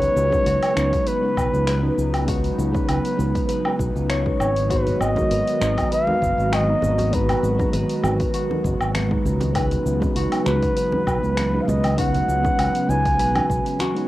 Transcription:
Already playing: C#3 F#3 G#3 B3 C#4 D#4 F#4 B4 C#5
0.02 open hi-hat, cabasa
0.16 C#2, cabasa
0.30 G#3 C#4 D#4 F#4 B4, kick, cabasa
0.46 C#2 F#4, open hi-hat, cabasa
0.63 open hi-hat, cabasa, low woodblock
0.74 C#2 G#3 C#4 D#4 F#4 B4, finger snap, cabasa
0.93 kick, open hi-hat, cabasa
1.07 B4, open hi-hat, cabasa
1.22 G#3 C#4 D#4 F#4 B4
1.37 B1, kick, cabasa, low woodblock
1.53 C#2, cabasa
1.67 B4, finger snap, open hi-hat, cabasa
1.82 G#3 C#4 D#4 F#4 B4
1.98 C#2, cabasa
2.14 open hi-hat, cabasa, low woodblock
2.26 G#3 C#4 D#4 F#4 B4, kick, open hi-hat, cabasa
2.44 open hi-hat, cabasa
2.58 C#2, cabasa
2.72 G#3 C#4 D#4 F#4 B4, kick, cabasa
2.88 C#2 B4, open hi-hat, cabasa, low woodblock
3.05 open hi-hat, cabasa
3.17 C#2 G#3 C#4 D#4 F#4 B4, cabasa
3.35 kick, open hi-hat, cabasa
3.49 B4, open hi-hat, cabasa
3.64 G#3 C#4 D#4 F#4 B4, low woodblock
3.79 B1, kick, cabasa
3.95 C#2, cabasa
4.09 C#5, finger snap, open hi-hat, cabasa
4.25 G#3 C#4 D#4 F#4 B4, kick
4.40 G#1 C#5, cabasa, low woodblock
4.56 open hi-hat, cabasa
4.69 D#3 F#3 G#3 B3 D#4 F#4 B4, kick, open hi-hat, cabasa
4.87 open hi-hat, low conga, cabasa
5.01 G#1 D#5, cabasa, low woodblock
5.15 G#3 B3 D#4 F#4 A#4, kick, high conga, cabasa
5.31 G#1 B4, open hi-hat, cabasa
5.47 open hi-hat, cabasa
5.60 G#1 G#3 B3 D#4 F#4 A#5, finger snap, cabasa
5.78 kick, open hi-hat, cabasa, low woodblock
5.91 B4 F5, open hi-hat, cabasa
6.06 G#3 B3 D#4 F#4 A#4, high conga
6.22 F#1, kick, cabasa
6.38 G#1, cabasa
6.52 F#4 D#5, finger snap, open hi-hat, high conga, cabasa, low woodblock
6.67 G#3 B3 D#4 F#4 A#5
6.82 G#1, low conga, cabasa
6.98 open hi-hat, high conga, cabasa
7.11 G#3 B3 D#4 F#4 B4 A#5, kick, open hi-hat, cabasa
7.29 open hi-hat, low conga, cabasa, low woodblock
7.43 G#1, cabasa
7.57 G#3 B3 D#4 F#4 A#5, kick, high conga, cabasa
7.73 G#1 B4, open hi-hat, cabasa
7.89 open hi-hat, cabasa
8.02 G#1 G#3 B3 D#4 F#4 A#5, high conga, cabasa, low woodblock
8.20 kick, open hi-hat, cabasa
8.34 F#4, open hi-hat, cabasa
8.49 G#3 B3 D#4 F#4 A#4, high conga
8.64 F#1, kick, cabasa
8.80 G#1, cabasa, low woodblock
8.94 B4, finger snap, open hi-hat, high conga, cabasa
9.10 G#3 B3 D#4 F#4 A#5, kick
9.25 C#2, low conga, cabasa
9.40 open hi-hat, high conga, cabasa
9.54 C#3 F#3 G#3 B3 C#4 D#4 F#4 B4, kick, open hi-hat, cabasa, low woodblock
9.71 open hi-hat, low conga, cabasa
9.86 C#2, cabasa
10.00 G#3 C#4 D#4 F#4 B4, kick, high conga, cabasa
10.15 C#2 F#4, open hi-hat, cabasa
10.32 open hi-hat, cabasa, low woodblock
10.44 C#2 G#3 C#4 D#4 F#4 B4, finger snap, high conga, cabasa
10.62 kick, open hi-hat, cabasa
10.77 B4, open hi-hat, cabasa
10.91 G#3 C#4 D#4 F#4 B4, high conga
11.07 B1, kick, cabasa, low woodblock
11.23 C#2, cabasa
11.37 B4, finger snap, open hi-hat, high conga, cabasa
11.52 G#3 C#4 D#4 F#4 B4
11.62 F5
11.68 C#2 D#5, low conga, cabasa
11.84 open hi-hat, high conga, cabasa, low woodblock
11.96 G#3 C#4 D#4 F#4 B4 F#5, kick, open hi-hat, cabasa
12.15 open hi-hat, low conga, cabasa
12.28 C#2, cabasa
12.43 G#3 C#4 D#4 F#4 B4, kick, high conga, cabasa
12.58 C#2 B4, open hi-hat, cabasa, low woodblock
12.75 open hi-hat, cabasa
12.87 C#2 G#3 C#4 D#4 F#4 B4 G#5, cabasa
13.05 kick, open hi-hat, cabasa
13.19 B1 B4, open hi-hat, cabasa
13.34 G#3 C#4 D#4 F#4 B4, open hi-hat, high conga, low woodblock
13.50 B1, kick, cabasa
13.66 open hi-hat, cabasa
13.79 F#4, finger snap, open hi-hat, high conga, cabasa
13.94 G#3 C#4 D#4 F#4 B4, open hi-hat

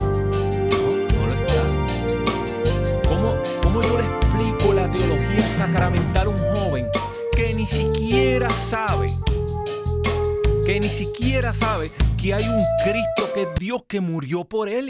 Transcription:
Already playing: G1 G2 F3 G3 A#3 D4 G4 F5 G5 D6
0.13 A#3, shaker
0.32 D4, closed hi-hat, shaker
0.51 A#3, shaker
0.70 F3, cross-stick, closed hi-hat, shaker
0.90 D4, shaker
1.09 G1 F3 A#4, kick, closed hi-hat, shaker
1.28 A#3, shaker
1.44 F3 C5
1.48 D2 G2 A3 D4 G4, closed hi-hat, shaker
1.52 A#3 A#4
1.68 A#3, shaker
1.87 A#1 D4, closed hi-hat, shaker
2.08 A#3, shaker
2.27 F3, cross-stick, closed hi-hat, shaker
2.46 D4, shaker
2.65 G1 F3, closed hi-hat, shaker
2.69 C5
2.84 A#3, shaker
3.04 F1 F3 C4 D4 A4 F5 C6 D6, kick, closed hi-hat, shaker
3.25 D4, shaker
3.43 A4, closed hi-hat, shaker
3.63 F1 D4, kick, shaker
3.82 C4 A4, cross-stick, closed hi-hat, shaker
4.02 A4, shaker
4.22 A1 C4, kick, closed hi-hat, shaker
4.41 D4, shaker
4.60 G1 G2 F3 A#3 D4 F4 G4 F5 A#5, closed hi-hat, shaker
4.64 G4
4.69 G4
4.80 A#3, shaker
4.99 A#1 D4, closed hi-hat, shaker
5.19 A#3, shaker
5.39 F3, snare
5.57 D4, high tom
5.76 F1 F3, mid tom
5.97 A#3, floor tom
6.16 G1 D5, kick, closed hi-hat, shaker
6.37 shaker
6.55 closed hi-hat, shaker
6.74 shaker
6.94 A#4, cross-stick, closed hi-hat, shaker
7.13 shaker
7.32 G1, kick, closed hi-hat, shaker
7.51 shaker
7.71 D2 A4, closed hi-hat, shaker
7.91 shaker
8.10 A#1 G4, closed hi-hat, shaker
8.30 shaker
8.49 cross-stick, closed hi-hat, shaker
8.69 shaker
8.88 F1 G4, closed hi-hat, shaker
9.08 shaker
9.21 A4
9.27 E1 G#4, kick, closed hi-hat, shaker
9.47 shaker
9.66 closed hi-hat, shaker
9.85 E1, shaker
10.04 G#4, cross-stick, closed hi-hat, shaker
10.24 shaker
10.44 G#1, kick, closed hi-hat, shaker
10.63 shaker
10.82 closed hi-hat, shaker
11.03 shaker
11.22 G#1, closed hi-hat, shaker
11.41 shaker
11.61 cross-stick, closed hi-hat, shaker
11.81 shaker
12.00 A1, kick, closed hi-hat, shaker
12.19 shaker
12.39 E5, closed hi-hat, shaker
12.59 shaker
12.78 closed hi-hat, shaker
12.98 shaker
13.17 C5, cross-stick, closed hi-hat, shaker
13.36 shaker

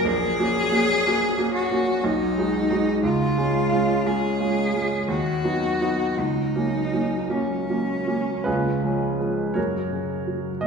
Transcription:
0.05 A#1 G#4
0.40 A#3 C#4 F#4
0.71 A#3 C#4 F#4
1.06 A#3 C#4 F#4
1.38 A#3 C#4 F#4
1.54 F#4
1.71 A#3 C#4 F#4
2.04 B1 D#4
2.38 G#3 D#4 F#4
2.71 G#3 D#4 F#4
3.03 C#2 F4
3.38 G#3 C#4 F4
3.72 G#3 C#4 F4
4.06 G#3 C#4 F4 G#4
4.40 G#3 C#4 F4
4.74 G#3 C#4 F4
5.08 D#2 F#4
5.44 F#3 B3 D#4
5.81 F#3 B3 D#4
6.17 C#2 D#4
6.56 F#3 A#3 C#4
6.93 F#3 A#3 C#4
7.29 F#3 A#3 C#4
7.70 F#3 A#3 C#4
8.07 F#3 A#3 C#4
8.44 C#2 F4 G#4 B4
8.84 F3 G#3 C#4
9.20 F3 G#3 C#4
9.54 F#2 F#4 A#4 C#5
9.93 C#3
10.27 F#3
10.61 A#3 D#5

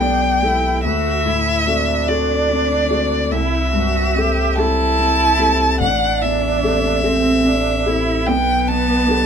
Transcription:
Already playing: B1 B2 G4 A4 G5
0.00 B3 D4
0.42 B3 E4 G4 A4
0.84 D2 F#4 E5
1.25 A2 E4
1.67 C4 D4 F#4 A4
2.08 C4 F#4 A4 D5
2.50 C4
2.90 C4 F#4 A4
3.31 C2 E4 E5
3.73 G2 F#4
4.16 C4 G4 A4
4.57 C4 E4 G4 A4 A5
4.99 C4
5.39 C4 G4 A4
5.80 A1 D4 F#5
6.21 E2 E5
6.63 C4 G4 A4
7.03 C4 G4 A4
7.44 C4 D4
7.86 C4 E4 G4 A4
8.27 B1 B3 G5
8.68 B2 A5
9.08 D4 G4 A4

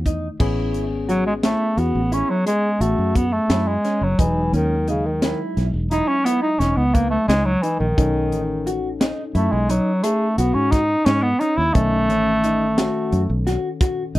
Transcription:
Already playing: E2 D#3 A3 D#4
0.06 D#4, kick, closed hi-hat
0.40 A1 B3 C#4 E4 G#4, kick, crash
0.74 G#1, closed hi-hat
1.09 F#3 F#4, closed hi-hat
1.27 G#3
1.43 A3 E4, snare, closed hi-hat
1.77 E2 B3 F#4, closed hi-hat
1.95 A1
2.12 C#4 E4, closed hi-hat
2.30 F#3
2.46 G#3 G#4, closed hi-hat
2.80 A1 A3 F#4, closed hi-hat
2.98 F#2
3.15 B3, kick, closed hi-hat
3.33 A3
3.49 F#2 E4, snare, closed hi-hat
3.68 G#3
3.85 C#4, snare, closed hi-hat
4.01 F#1 F#3
4.18 E1 E3 F#3 G#3 D#4, kick, closed hi-hat
4.53 D#2 D#3 C#4, closed hi-hat
4.88 C#3 D#4, closed hi-hat
5.06 D#3
5.22 E4, snare, closed hi-hat
5.57 B1, snare, closed hi-hat
5.74 E1
5.91 D#4 E4, closed hi-hat
6.08 C#4
6.25 B3 E4, closed hi-hat
6.42 D#4
6.59 E1 C#4 D#4, snare, closed hi-hat
6.77 C#2 B3
6.94 A#3 B3, kick, closed hi-hat
7.10 A3
7.28 C#2 G#3 D#4, snare, closed hi-hat
7.45 F#3
7.62 E3 D#4, closed hi-hat
7.79 A#1 D#3
7.97 B1 C#4 D#4 A4, kick, closed hi-hat
8.32 A1, closed hi-hat
8.67 F#4, closed hi-hat
9.01 D#4, snare, closed hi-hat
9.35 F#2 A3 E4, closed hi-hat
9.52 B1 G#3
9.69 F#3 D#4, closed hi-hat
10.03 A3 G#4, closed hi-hat
10.38 B1 B3 F#4, closed hi-hat
10.54 G#2 C#4
10.72 D#4, kick, snare, closed hi-hat
11.06 G#2 C#4 D#4, snare, closed hi-hat
11.22 B3
11.40 C#4 D#4, closed hi-hat
11.57 D#2 E4
11.74 B1 D#3 A3 C#4 D#4 A4, kick, closed hi-hat
12.09 A1 C#4, closed hi-hat
12.44 D#4, closed hi-hat
12.78 F#4, snare, closed hi-hat
13.12 F#2, closed hi-hat
13.30 B1
13.47 F#4, snare, closed hi-hat
13.81 F#4, kick, snare, closed hi-hat
14.15 B1 D#4, closed hi-hat

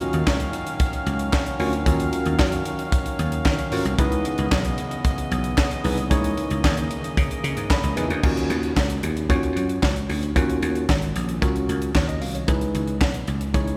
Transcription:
Already playing: D#3 F#3 C#4 F4 F#4 A#4 F5
0.00 closed hi-hat
0.13 D#2, closed hi-hat
0.27 C#2, kick, snare, clap
0.40 closed hi-hat
0.53 closed hi-hat
0.67 closed hi-hat
0.80 kick, closed hi-hat
0.93 closed hi-hat
1.06 C#2, closed hi-hat
1.19 closed hi-hat
1.33 kick, snare, clap
1.46 closed hi-hat
1.59 D2 C#4 F4 F#4 A#4, open hi-hat
1.73 closed hi-hat
1.86 D#2 C#4 F4 F#4 A#4, kick, closed hi-hat
2.00 closed hi-hat
2.13 closed hi-hat
2.25 D#2, closed hi-hat
2.39 F#2, kick, snare, clap
2.52 closed hi-hat
2.65 closed hi-hat
2.79 closed hi-hat
2.92 kick, closed hi-hat
3.06 closed hi-hat
3.19 D#2, closed hi-hat
3.32 closed hi-hat
3.45 D#3, kick, snare, clap
3.59 closed hi-hat
3.72 G#2 C#4 F4 F#4 A#4, open hi-hat
3.85 C2, closed hi-hat
3.98 C#2 C#3 E3 B3 D#4 E4 G#4 B4 D#5, kick, closed hi-hat
4.12 closed hi-hat
4.25 closed hi-hat
4.38 C#2, closed hi-hat
4.52 B1, kick, snare, clap
4.65 closed hi-hat
4.78 closed hi-hat
4.91 closed hi-hat
5.05 kick, closed hi-hat
5.18 closed hi-hat
5.31 B1, closed hi-hat
5.44 closed hi-hat
5.58 kick, snare, clap
5.71 closed hi-hat
5.84 C2 D#4 E4 G#4 B4, open hi-hat
5.98 closed hi-hat
6.10 C#2 A#3 D#4 E4 G#4 C#5, kick, closed hi-hat
6.24 closed hi-hat
6.37 closed hi-hat
6.50 C#2, closed hi-hat
6.64 D#2, kick, snare, clap
6.77 closed hi-hat
6.91 closed hi-hat
7.04 closed hi-hat
7.17 C#3, kick, closed hi-hat
7.31 closed hi-hat
7.44 C#3, closed hi-hat
7.57 G#2, closed hi-hat
7.70 B5, kick, snare, clap
7.84 C#2, closed hi-hat
7.96 E2 D#4 E4 G#4 B4 G#5, closed hi-hat
8.10 D2, closed hi-hat
8.23 D#2 C#4 F4 F#4 A#4, kick, crash
8.37 closed hi-hat
8.50 D#2, closed hi-hat
8.63 closed hi-hat
8.77 C#2, kick, snare, clap
8.90 closed hi-hat
9.03 D#2, closed hi-hat
9.17 closed hi-hat
9.29 D#2 C#4 F4 F#4 C#5, kick, closed hi-hat
9.43 closed hi-hat
9.56 F#2, closed hi-hat
9.69 closed hi-hat
9.83 C#2, kick, snare, clap
9.96 closed hi-hat
10.09 D2, open hi-hat
10.23 closed hi-hat
10.35 D#2 C#4 F4 F#4 A#4, kick, closed hi-hat
10.50 closed hi-hat
10.62 D#2, closed hi-hat
10.75 closed hi-hat
10.89 G#1, kick, snare, clap
11.02 closed hi-hat
11.16 A#1, closed hi-hat
11.29 closed hi-hat
11.41 C#2 C#4 F4 F#4 A#4, kick, closed hi-hat
11.56 closed hi-hat
11.69 C#2, closed hi-hat
11.82 closed hi-hat
11.95 D#2 C#5, kick, snare, clap
12.08 D#5, closed hi-hat
12.21 C2 F5, open hi-hat
12.35 C#5, closed hi-hat
12.47 C#2 D#4 E4 G#4 B4, kick, closed hi-hat
12.61 closed hi-hat
12.74 C#2, closed hi-hat
12.88 closed hi-hat
13.01 B1, kick, snare, clap
13.14 closed hi-hat
13.28 C#2, closed hi-hat
13.41 closed hi-hat
13.54 C#2 D#4 E4 G#4 C#5, kick, closed hi-hat
13.68 closed hi-hat

